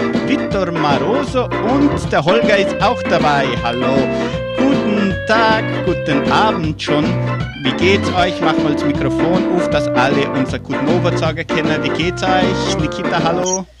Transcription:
Already playing: A#1
0.00 C3 A#3 E4 G4
0.12 A1 C3 A#3 D4 E4 G4, snare, closed hi-hat
0.37 E4 A#4 D5, closed hi-hat
0.51 G1, kick, closed hi-hat
0.75 G3 D4 F4 A4 B4, closed hi-hat
0.89 A1 G3 A#3 D4 F4 B4, kick, snare, closed hi-hat
1.13 G3 F4 A4 B4, closed hi-hat
1.27 B1 F3, kick, closed hi-hat
1.51 F3 G3 D4 F4 A4 B4, closed hi-hat
1.65 C2 G3 D4 F4 B4, snare
1.80 snare
1.89 F4 A4 B4, floor tom
2.04 D2, kick, snare, closed hi-hat
2.28 D3 A3 C4 E4 F#4 C5 D5, closed hi-hat
2.41 E2 D3 A3 C4 F#4, kick, snare, closed hi-hat
2.66 E4 F#4 C5, closed hi-hat
2.80 F#2 C5, kick, closed hi-hat
3.05 D3 A3 C4 E4 F#4 C5, closed hi-hat
3.19 D2 D3 A3 C4 F#4 A#4, snare, closed hi-hat
3.43 E4 F#4 C5, closed hi-hat
3.57 E2, kick, closed hi-hat
3.81 C3 G3 A#3 E4 A#4 D5 E5, closed hi-hat
3.95 C2 C3 G3 A#3 E4, kick, snare, closed hi-hat
4.20 E4 A#4 C5 D5, closed hi-hat
4.33 A#1, kick, closed hi-hat
4.58 C3 G3 A#3 E4 A#4 D5, closed hi-hat
4.71 A1 C3 G3 A#3 E4, snare, closed hi-hat
4.96 E4 A#4 C#5 D5, closed hi-hat
5.10 G1, kick, closed hi-hat
5.34 G2 F3 B3 D4 F4 A4 B4, snare, closed hi-hat
5.48 B1 G2 F3 B3 D4 C#5, kick, snare, closed hi-hat
5.72 F4 A4 B4 C5, closed hi-hat
5.87 C2, kick, closed hi-hat
6.11 C3 G3 A#3 E4 A#4 D5, closed hi-hat
6.25 F1 C3 G3 A#3 E4, snare, closed hi-hat
6.49 E4 A#4 D5, closed hi-hat
6.63 G1, kick, closed hi-hat
6.87 G2 F3 B3 D4 F4 A4 B4, closed hi-hat
7.02 B1 G2 F3 B3 D4, kick, snare, closed hi-hat
7.26 F4 A4 B4 D5 E5, closed hi-hat
7.40 D2 F#5, kick, closed hi-hat
7.53 G5
7.65 D3 A3 C4 E4 F#4 C5 A5, closed hi-hat
7.79 F#2 D3 A3 C4 F#4 B5, snare
7.94 snare
8.03 E4 F#4 C5 C6
8.07 snare
8.17 G2 D4, kick, crash
8.41 G2 F3 B3 D4 E4 F4 A4 B4, snare, closed hi-hat
8.56 F2 G2 F3 B3 D4, snare, closed hi-hat
8.80 D4 F4 A4 B4, closed hi-hat
8.95 C2 E4, kick, snare, closed hi-hat
9.18 G2 F3 B3 D4 F4 A4 B4, snare, closed hi-hat
9.33 D2 G2 F3 B3 D4, snare, closed hi-hat
9.57 D4 F4 A4 B4, snare, closed hi-hat
9.71 B1, kick, closed hi-hat
9.94 G2 F3 B3 D4 F4 A4 B4, closed hi-hat
9.99 snare
10.09 A1 G2 F3 A3 B3 D4, snare, closed hi-hat
10.34 G3 F4 A4 B4, closed hi-hat
10.48 G1, kick, closed hi-hat
10.72 G2 F3 B3 D4 F4 A4 B4, closed hi-hat
10.86 B1 G2 F3 B3 D4, snare, closed hi-hat
11.11 F4 A4 B4, closed hi-hat
11.25 G1, kick, closed hi-hat
11.49 G2 F3 B3 D4 F4 A4 B4, snare, closed hi-hat
11.63 A1 G2 F3 B3 D4 A#4, snare, closed hi-hat
11.87 F4 G4 A4 B4, closed hi-hat
12.01 B1 F4, kick, closed hi-hat
12.26 G2 F3 B3 D4 F4 A4 B4, closed hi-hat
12.40 C2 G2 F3 A#3 B3 D4, snare, closed hi-hat
12.65 G3 F4 A4 B4, snare, closed hi-hat
12.79 D2 F3, kick, closed hi-hat
13.03 G2 D3 F3 B3 D4 F4 A4 D5, snare, closed hi-hat
13.17 E2 G2 D3 F3 B3 D4, snare, closed hi-hat

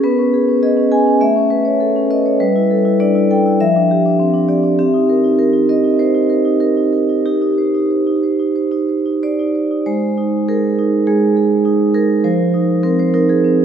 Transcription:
0.04 B3 B4
0.19 C#4
0.33 G#4
0.48 C#4
0.63 G#4 D#5
0.77 C#4
0.92 G#4 G#5
1.06 C#4
1.21 A3 E5
1.36 C#4
1.50 B4
1.65 C#5
1.80 A4
1.96 C#4
2.10 B4 D#5
2.26 C#5
2.40 G3 B4
2.56 E4
2.71 A4
2.85 E4
3.00 D4 D5
3.15 E4
3.31 A4 G5
3.46 E4
3.60 F3 E5
3.76 D4
3.91 G4
4.06 D4
4.20 C4
4.34 D4
4.49 G4 D5
4.63 D4
4.79 C4 G4
4.94 D#4
5.09 A#4
5.24 D#4
5.39 A#4
5.53 D#4
5.69 A#4 D#5
5.84 D#4
5.99 A#4 C5
6.14 D#4
6.30 A#4
6.45 D#4
6.60 A#4
6.77 D#4
6.93 A#4
7.09 D#4
7.26 D#4 G4
7.42 D#4
7.58 C5
7.75 D#4
7.91 C5
8.07 D#4
8.23 C5
8.39 D#4
8.56 C5
8.72 D#4
8.89 C5
9.06 D#4
9.23 C5 D5
9.39 D#4
9.55 C5
9.71 D#4
9.86 G#3 C5
10.18 D#4
10.48 G#4 A#4
10.79 D#4
11.07 G#3 G#4
11.37 G#4
11.65 D#4
11.94 G#4 A#4
12.24 F3 C5
12.54 D#4
12.83 C4 A#4
12.99 C5
13.14 D#4 A#4
13.29 G#4
13.44 C4

